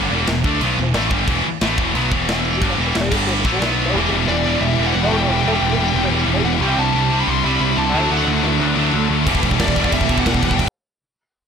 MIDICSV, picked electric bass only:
0, 0, Header, 1, 2, 480
1, 0, Start_track
1, 0, Key_signature, 1, "minor"
1, 0, Tempo, 332779
1, 1846, Time_signature, 4, 2, 24, 8
1, 15409, End_track
2, 0, Start_track
2, 0, Title_t, "Picked electric bass"
2, 0, Program_c, 0, 34
2, 159, Note_on_c, 0, 28, 94
2, 384, Note_off_c, 0, 28, 0
2, 396, Note_on_c, 0, 28, 83
2, 622, Note_off_c, 0, 28, 0
2, 636, Note_on_c, 0, 38, 100
2, 863, Note_off_c, 0, 38, 0
2, 874, Note_on_c, 0, 35, 92
2, 1102, Note_off_c, 0, 35, 0
2, 1119, Note_on_c, 0, 28, 75
2, 1345, Note_off_c, 0, 28, 0
2, 1366, Note_on_c, 0, 33, 92
2, 1586, Note_off_c, 0, 33, 0
2, 1595, Note_on_c, 0, 31, 93
2, 1824, Note_off_c, 0, 31, 0
2, 1839, Note_on_c, 0, 28, 97
2, 2067, Note_off_c, 0, 28, 0
2, 2335, Note_on_c, 0, 33, 102
2, 2556, Note_off_c, 0, 33, 0
2, 2566, Note_on_c, 0, 28, 91
2, 2792, Note_off_c, 0, 28, 0
2, 2805, Note_on_c, 0, 35, 107
2, 3032, Note_off_c, 0, 35, 0
2, 3047, Note_on_c, 0, 28, 102
2, 3721, Note_off_c, 0, 28, 0
2, 3770, Note_on_c, 0, 31, 102
2, 3996, Note_off_c, 0, 31, 0
2, 4012, Note_on_c, 0, 28, 94
2, 4237, Note_off_c, 0, 28, 0
2, 4257, Note_on_c, 0, 28, 90
2, 4480, Note_off_c, 0, 28, 0
2, 4495, Note_on_c, 0, 31, 99
2, 4943, Note_off_c, 0, 31, 0
2, 4971, Note_on_c, 0, 33, 96
2, 5198, Note_off_c, 0, 33, 0
2, 5204, Note_on_c, 0, 35, 81
2, 5658, Note_off_c, 0, 35, 0
2, 5686, Note_on_c, 0, 28, 96
2, 5892, Note_off_c, 0, 28, 0
2, 5925, Note_on_c, 0, 28, 82
2, 6131, Note_off_c, 0, 28, 0
2, 6172, Note_on_c, 0, 28, 102
2, 6575, Note_off_c, 0, 28, 0
2, 6644, Note_on_c, 0, 28, 98
2, 6851, Note_off_c, 0, 28, 0
2, 6902, Note_on_c, 0, 28, 90
2, 7102, Note_off_c, 0, 28, 0
2, 7141, Note_on_c, 0, 28, 86
2, 7340, Note_off_c, 0, 28, 0
2, 7378, Note_on_c, 0, 28, 91
2, 7579, Note_off_c, 0, 28, 0
2, 7624, Note_on_c, 0, 28, 102
2, 7822, Note_off_c, 0, 28, 0
2, 7853, Note_on_c, 0, 28, 94
2, 8056, Note_off_c, 0, 28, 0
2, 8092, Note_on_c, 0, 28, 100
2, 8295, Note_off_c, 0, 28, 0
2, 8329, Note_on_c, 0, 28, 90
2, 8533, Note_off_c, 0, 28, 0
2, 8578, Note_on_c, 0, 28, 107
2, 8778, Note_off_c, 0, 28, 0
2, 8800, Note_on_c, 0, 28, 89
2, 9008, Note_off_c, 0, 28, 0
2, 9034, Note_on_c, 0, 28, 92
2, 9244, Note_off_c, 0, 28, 0
2, 9285, Note_on_c, 0, 28, 93
2, 9490, Note_off_c, 0, 28, 0
2, 9528, Note_on_c, 0, 36, 100
2, 9732, Note_off_c, 0, 36, 0
2, 9773, Note_on_c, 0, 36, 87
2, 9975, Note_off_c, 0, 36, 0
2, 10004, Note_on_c, 0, 36, 102
2, 10408, Note_off_c, 0, 36, 0
2, 10493, Note_on_c, 0, 36, 91
2, 10694, Note_off_c, 0, 36, 0
2, 10739, Note_on_c, 0, 36, 91
2, 10937, Note_off_c, 0, 36, 0
2, 10968, Note_on_c, 0, 36, 91
2, 11170, Note_off_c, 0, 36, 0
2, 11211, Note_on_c, 0, 36, 96
2, 11412, Note_off_c, 0, 36, 0
2, 11455, Note_on_c, 0, 38, 97
2, 11654, Note_off_c, 0, 38, 0
2, 11691, Note_on_c, 0, 38, 78
2, 11891, Note_off_c, 0, 38, 0
2, 11928, Note_on_c, 0, 38, 106
2, 12129, Note_off_c, 0, 38, 0
2, 12163, Note_on_c, 0, 38, 88
2, 12367, Note_off_c, 0, 38, 0
2, 12397, Note_on_c, 0, 38, 107
2, 12603, Note_off_c, 0, 38, 0
2, 12636, Note_on_c, 0, 38, 94
2, 12842, Note_off_c, 0, 38, 0
2, 12884, Note_on_c, 0, 38, 96
2, 13086, Note_off_c, 0, 38, 0
2, 13121, Note_on_c, 0, 38, 94
2, 13324, Note_off_c, 0, 38, 0
2, 13363, Note_on_c, 0, 28, 93
2, 13565, Note_off_c, 0, 28, 0
2, 13600, Note_on_c, 0, 28, 76
2, 13803, Note_off_c, 0, 28, 0
2, 13839, Note_on_c, 0, 28, 106
2, 14241, Note_off_c, 0, 28, 0
2, 14310, Note_on_c, 0, 28, 98
2, 14516, Note_off_c, 0, 28, 0
2, 14558, Note_on_c, 0, 28, 92
2, 14760, Note_off_c, 0, 28, 0
2, 14797, Note_on_c, 0, 28, 86
2, 15000, Note_off_c, 0, 28, 0
2, 15039, Note_on_c, 0, 28, 91
2, 15240, Note_off_c, 0, 28, 0
2, 15275, Note_on_c, 0, 28, 101
2, 15409, Note_off_c, 0, 28, 0
2, 15409, End_track
0, 0, End_of_file